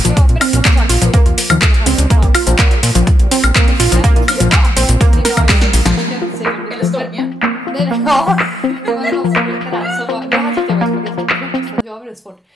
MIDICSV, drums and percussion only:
0, 0, Header, 1, 2, 480
1, 0, Start_track
1, 0, Tempo, 483871
1, 167, Time_signature, 4, 2, 24, 8
1, 11711, End_track
2, 0, Start_track
2, 0, Title_t, "Drums"
2, 49, Note_on_c, 9, 42, 51
2, 55, Note_on_c, 9, 82, 46
2, 148, Note_off_c, 9, 42, 0
2, 154, Note_off_c, 9, 82, 0
2, 166, Note_on_c, 9, 36, 118
2, 167, Note_on_c, 9, 42, 51
2, 173, Note_on_c, 9, 82, 36
2, 266, Note_off_c, 9, 36, 0
2, 266, Note_off_c, 9, 42, 0
2, 273, Note_off_c, 9, 82, 0
2, 288, Note_on_c, 9, 42, 26
2, 387, Note_off_c, 9, 42, 0
2, 407, Note_on_c, 9, 46, 100
2, 407, Note_on_c, 9, 76, 78
2, 413, Note_on_c, 9, 82, 77
2, 506, Note_off_c, 9, 46, 0
2, 506, Note_off_c, 9, 76, 0
2, 512, Note_off_c, 9, 82, 0
2, 528, Note_on_c, 9, 42, 50
2, 534, Note_on_c, 9, 82, 41
2, 627, Note_off_c, 9, 42, 0
2, 634, Note_off_c, 9, 82, 0
2, 646, Note_on_c, 9, 36, 118
2, 646, Note_on_c, 9, 39, 116
2, 647, Note_on_c, 9, 42, 51
2, 653, Note_on_c, 9, 82, 36
2, 745, Note_off_c, 9, 36, 0
2, 745, Note_off_c, 9, 39, 0
2, 746, Note_off_c, 9, 42, 0
2, 752, Note_off_c, 9, 82, 0
2, 767, Note_on_c, 9, 42, 25
2, 867, Note_off_c, 9, 42, 0
2, 887, Note_on_c, 9, 46, 101
2, 893, Note_on_c, 9, 82, 76
2, 986, Note_off_c, 9, 46, 0
2, 992, Note_off_c, 9, 82, 0
2, 1008, Note_on_c, 9, 42, 48
2, 1014, Note_on_c, 9, 82, 46
2, 1107, Note_off_c, 9, 42, 0
2, 1114, Note_off_c, 9, 82, 0
2, 1126, Note_on_c, 9, 36, 115
2, 1127, Note_on_c, 9, 42, 52
2, 1134, Note_on_c, 9, 82, 35
2, 1226, Note_off_c, 9, 36, 0
2, 1227, Note_off_c, 9, 42, 0
2, 1233, Note_off_c, 9, 82, 0
2, 1248, Note_on_c, 9, 42, 26
2, 1347, Note_off_c, 9, 42, 0
2, 1367, Note_on_c, 9, 46, 100
2, 1373, Note_on_c, 9, 82, 83
2, 1466, Note_off_c, 9, 46, 0
2, 1472, Note_off_c, 9, 82, 0
2, 1488, Note_on_c, 9, 42, 51
2, 1488, Note_on_c, 9, 76, 67
2, 1494, Note_on_c, 9, 82, 45
2, 1587, Note_off_c, 9, 42, 0
2, 1587, Note_off_c, 9, 76, 0
2, 1593, Note_off_c, 9, 82, 0
2, 1606, Note_on_c, 9, 36, 115
2, 1606, Note_on_c, 9, 39, 115
2, 1607, Note_on_c, 9, 42, 51
2, 1613, Note_on_c, 9, 82, 33
2, 1705, Note_off_c, 9, 39, 0
2, 1706, Note_off_c, 9, 36, 0
2, 1706, Note_off_c, 9, 42, 0
2, 1712, Note_off_c, 9, 82, 0
2, 1728, Note_on_c, 9, 42, 27
2, 1827, Note_off_c, 9, 42, 0
2, 1847, Note_on_c, 9, 46, 95
2, 1854, Note_on_c, 9, 82, 76
2, 1947, Note_off_c, 9, 46, 0
2, 1953, Note_off_c, 9, 82, 0
2, 1968, Note_on_c, 9, 42, 50
2, 1974, Note_on_c, 9, 82, 46
2, 2067, Note_off_c, 9, 42, 0
2, 2074, Note_off_c, 9, 82, 0
2, 2086, Note_on_c, 9, 36, 114
2, 2088, Note_on_c, 9, 42, 56
2, 2094, Note_on_c, 9, 82, 35
2, 2185, Note_off_c, 9, 36, 0
2, 2187, Note_off_c, 9, 42, 0
2, 2193, Note_off_c, 9, 82, 0
2, 2207, Note_on_c, 9, 36, 55
2, 2208, Note_on_c, 9, 42, 27
2, 2306, Note_off_c, 9, 36, 0
2, 2307, Note_off_c, 9, 42, 0
2, 2327, Note_on_c, 9, 46, 97
2, 2327, Note_on_c, 9, 76, 72
2, 2333, Note_on_c, 9, 82, 82
2, 2426, Note_off_c, 9, 46, 0
2, 2426, Note_off_c, 9, 76, 0
2, 2432, Note_off_c, 9, 82, 0
2, 2447, Note_on_c, 9, 42, 52
2, 2454, Note_on_c, 9, 82, 44
2, 2546, Note_off_c, 9, 42, 0
2, 2553, Note_off_c, 9, 82, 0
2, 2566, Note_on_c, 9, 36, 116
2, 2566, Note_on_c, 9, 39, 113
2, 2568, Note_on_c, 9, 42, 55
2, 2574, Note_on_c, 9, 82, 37
2, 2665, Note_off_c, 9, 36, 0
2, 2666, Note_off_c, 9, 39, 0
2, 2667, Note_off_c, 9, 42, 0
2, 2673, Note_off_c, 9, 82, 0
2, 2689, Note_on_c, 9, 42, 28
2, 2788, Note_off_c, 9, 42, 0
2, 2808, Note_on_c, 9, 46, 99
2, 2814, Note_on_c, 9, 82, 81
2, 2907, Note_off_c, 9, 46, 0
2, 2913, Note_off_c, 9, 82, 0
2, 2928, Note_on_c, 9, 42, 52
2, 2935, Note_on_c, 9, 82, 47
2, 3028, Note_off_c, 9, 42, 0
2, 3034, Note_off_c, 9, 82, 0
2, 3046, Note_on_c, 9, 36, 114
2, 3048, Note_on_c, 9, 42, 52
2, 3054, Note_on_c, 9, 82, 33
2, 3145, Note_off_c, 9, 36, 0
2, 3147, Note_off_c, 9, 42, 0
2, 3153, Note_off_c, 9, 82, 0
2, 3169, Note_on_c, 9, 42, 27
2, 3268, Note_off_c, 9, 42, 0
2, 3288, Note_on_c, 9, 46, 105
2, 3294, Note_on_c, 9, 82, 84
2, 3387, Note_off_c, 9, 46, 0
2, 3393, Note_off_c, 9, 82, 0
2, 3409, Note_on_c, 9, 42, 53
2, 3409, Note_on_c, 9, 76, 64
2, 3415, Note_on_c, 9, 82, 43
2, 3508, Note_off_c, 9, 42, 0
2, 3508, Note_off_c, 9, 76, 0
2, 3514, Note_off_c, 9, 82, 0
2, 3526, Note_on_c, 9, 36, 108
2, 3528, Note_on_c, 9, 39, 120
2, 3529, Note_on_c, 9, 42, 54
2, 3535, Note_on_c, 9, 82, 36
2, 3626, Note_off_c, 9, 36, 0
2, 3627, Note_off_c, 9, 39, 0
2, 3628, Note_off_c, 9, 42, 0
2, 3634, Note_off_c, 9, 82, 0
2, 3648, Note_on_c, 9, 42, 26
2, 3748, Note_off_c, 9, 42, 0
2, 3767, Note_on_c, 9, 46, 100
2, 3774, Note_on_c, 9, 82, 79
2, 3867, Note_off_c, 9, 46, 0
2, 3873, Note_off_c, 9, 82, 0
2, 3888, Note_on_c, 9, 42, 55
2, 3894, Note_on_c, 9, 82, 49
2, 3987, Note_off_c, 9, 42, 0
2, 3994, Note_off_c, 9, 82, 0
2, 4006, Note_on_c, 9, 36, 116
2, 4008, Note_on_c, 9, 42, 58
2, 4014, Note_on_c, 9, 82, 36
2, 4106, Note_off_c, 9, 36, 0
2, 4107, Note_off_c, 9, 42, 0
2, 4113, Note_off_c, 9, 82, 0
2, 4128, Note_on_c, 9, 42, 28
2, 4228, Note_off_c, 9, 42, 0
2, 4247, Note_on_c, 9, 46, 96
2, 4247, Note_on_c, 9, 76, 76
2, 4254, Note_on_c, 9, 82, 80
2, 4347, Note_off_c, 9, 46, 0
2, 4347, Note_off_c, 9, 76, 0
2, 4353, Note_off_c, 9, 82, 0
2, 4368, Note_on_c, 9, 42, 51
2, 4375, Note_on_c, 9, 82, 43
2, 4467, Note_off_c, 9, 42, 0
2, 4474, Note_off_c, 9, 82, 0
2, 4486, Note_on_c, 9, 36, 113
2, 4486, Note_on_c, 9, 39, 112
2, 4488, Note_on_c, 9, 42, 53
2, 4494, Note_on_c, 9, 82, 35
2, 4586, Note_off_c, 9, 36, 0
2, 4586, Note_off_c, 9, 39, 0
2, 4587, Note_off_c, 9, 42, 0
2, 4593, Note_off_c, 9, 82, 0
2, 4609, Note_on_c, 9, 42, 27
2, 4708, Note_off_c, 9, 42, 0
2, 4728, Note_on_c, 9, 46, 99
2, 4734, Note_on_c, 9, 82, 81
2, 4827, Note_off_c, 9, 46, 0
2, 4833, Note_off_c, 9, 82, 0
2, 4849, Note_on_c, 9, 42, 55
2, 4855, Note_on_c, 9, 82, 46
2, 4948, Note_off_c, 9, 42, 0
2, 4954, Note_off_c, 9, 82, 0
2, 4966, Note_on_c, 9, 36, 119
2, 4969, Note_on_c, 9, 42, 52
2, 4975, Note_on_c, 9, 82, 36
2, 5066, Note_off_c, 9, 36, 0
2, 5068, Note_off_c, 9, 42, 0
2, 5074, Note_off_c, 9, 82, 0
2, 5089, Note_on_c, 9, 42, 27
2, 5188, Note_off_c, 9, 42, 0
2, 5208, Note_on_c, 9, 38, 63
2, 5208, Note_on_c, 9, 46, 101
2, 5214, Note_on_c, 9, 82, 82
2, 5307, Note_off_c, 9, 38, 0
2, 5307, Note_off_c, 9, 46, 0
2, 5313, Note_off_c, 9, 82, 0
2, 5327, Note_on_c, 9, 36, 56
2, 5329, Note_on_c, 9, 42, 54
2, 5329, Note_on_c, 9, 76, 58
2, 5335, Note_on_c, 9, 82, 45
2, 5426, Note_off_c, 9, 36, 0
2, 5428, Note_off_c, 9, 42, 0
2, 5428, Note_off_c, 9, 76, 0
2, 5434, Note_off_c, 9, 82, 0
2, 5446, Note_on_c, 9, 36, 111
2, 5447, Note_on_c, 9, 39, 122
2, 5448, Note_on_c, 9, 38, 78
2, 5448, Note_on_c, 9, 46, 59
2, 5454, Note_on_c, 9, 82, 34
2, 5545, Note_off_c, 9, 36, 0
2, 5546, Note_off_c, 9, 39, 0
2, 5547, Note_off_c, 9, 38, 0
2, 5547, Note_off_c, 9, 46, 0
2, 5554, Note_off_c, 9, 82, 0
2, 5569, Note_on_c, 9, 38, 71
2, 5569, Note_on_c, 9, 42, 28
2, 5668, Note_off_c, 9, 38, 0
2, 5668, Note_off_c, 9, 42, 0
2, 5688, Note_on_c, 9, 46, 94
2, 5695, Note_on_c, 9, 82, 73
2, 5788, Note_off_c, 9, 46, 0
2, 5794, Note_off_c, 9, 82, 0
2, 5809, Note_on_c, 9, 38, 85
2, 5809, Note_on_c, 9, 42, 54
2, 5816, Note_on_c, 9, 82, 47
2, 5908, Note_off_c, 9, 38, 0
2, 5908, Note_off_c, 9, 42, 0
2, 5915, Note_off_c, 9, 82, 0
2, 5934, Note_on_c, 9, 82, 33
2, 6034, Note_off_c, 9, 82, 0
2, 6174, Note_on_c, 9, 82, 72
2, 6273, Note_off_c, 9, 82, 0
2, 6296, Note_on_c, 9, 82, 38
2, 6395, Note_off_c, 9, 82, 0
2, 6407, Note_on_c, 9, 39, 110
2, 6414, Note_on_c, 9, 82, 30
2, 6506, Note_off_c, 9, 39, 0
2, 6513, Note_off_c, 9, 82, 0
2, 6654, Note_on_c, 9, 82, 72
2, 6753, Note_off_c, 9, 82, 0
2, 6775, Note_on_c, 9, 82, 39
2, 6874, Note_off_c, 9, 82, 0
2, 6893, Note_on_c, 9, 82, 30
2, 6993, Note_off_c, 9, 82, 0
2, 7133, Note_on_c, 9, 82, 74
2, 7232, Note_off_c, 9, 82, 0
2, 7255, Note_on_c, 9, 82, 41
2, 7354, Note_off_c, 9, 82, 0
2, 7366, Note_on_c, 9, 39, 112
2, 7374, Note_on_c, 9, 82, 31
2, 7465, Note_off_c, 9, 39, 0
2, 7473, Note_off_c, 9, 82, 0
2, 7614, Note_on_c, 9, 82, 70
2, 7713, Note_off_c, 9, 82, 0
2, 7734, Note_on_c, 9, 82, 41
2, 7833, Note_off_c, 9, 82, 0
2, 7853, Note_on_c, 9, 82, 32
2, 7952, Note_off_c, 9, 82, 0
2, 8093, Note_on_c, 9, 82, 67
2, 8192, Note_off_c, 9, 82, 0
2, 8213, Note_on_c, 9, 82, 38
2, 8312, Note_off_c, 9, 82, 0
2, 8326, Note_on_c, 9, 39, 118
2, 8333, Note_on_c, 9, 82, 30
2, 8425, Note_off_c, 9, 39, 0
2, 8432, Note_off_c, 9, 82, 0
2, 8572, Note_on_c, 9, 82, 68
2, 8671, Note_off_c, 9, 82, 0
2, 8693, Note_on_c, 9, 82, 41
2, 8793, Note_off_c, 9, 82, 0
2, 8813, Note_on_c, 9, 82, 30
2, 8912, Note_off_c, 9, 82, 0
2, 9053, Note_on_c, 9, 82, 70
2, 9152, Note_off_c, 9, 82, 0
2, 9174, Note_on_c, 9, 82, 39
2, 9273, Note_off_c, 9, 82, 0
2, 9285, Note_on_c, 9, 39, 118
2, 9293, Note_on_c, 9, 82, 29
2, 9384, Note_off_c, 9, 39, 0
2, 9392, Note_off_c, 9, 82, 0
2, 9532, Note_on_c, 9, 82, 69
2, 9632, Note_off_c, 9, 82, 0
2, 9653, Note_on_c, 9, 82, 39
2, 9753, Note_off_c, 9, 82, 0
2, 9773, Note_on_c, 9, 82, 30
2, 9872, Note_off_c, 9, 82, 0
2, 10012, Note_on_c, 9, 82, 71
2, 10112, Note_off_c, 9, 82, 0
2, 10134, Note_on_c, 9, 82, 36
2, 10233, Note_off_c, 9, 82, 0
2, 10246, Note_on_c, 9, 39, 110
2, 10253, Note_on_c, 9, 82, 29
2, 10345, Note_off_c, 9, 39, 0
2, 10352, Note_off_c, 9, 82, 0
2, 10493, Note_on_c, 9, 82, 68
2, 10592, Note_off_c, 9, 82, 0
2, 10614, Note_on_c, 9, 82, 39
2, 10713, Note_off_c, 9, 82, 0
2, 10733, Note_on_c, 9, 82, 29
2, 10832, Note_off_c, 9, 82, 0
2, 10973, Note_on_c, 9, 82, 68
2, 11072, Note_off_c, 9, 82, 0
2, 11094, Note_on_c, 9, 82, 39
2, 11194, Note_off_c, 9, 82, 0
2, 11206, Note_on_c, 9, 39, 113
2, 11213, Note_on_c, 9, 82, 29
2, 11305, Note_off_c, 9, 39, 0
2, 11312, Note_off_c, 9, 82, 0
2, 11453, Note_on_c, 9, 82, 65
2, 11552, Note_off_c, 9, 82, 0
2, 11574, Note_on_c, 9, 82, 40
2, 11673, Note_off_c, 9, 82, 0
2, 11711, End_track
0, 0, End_of_file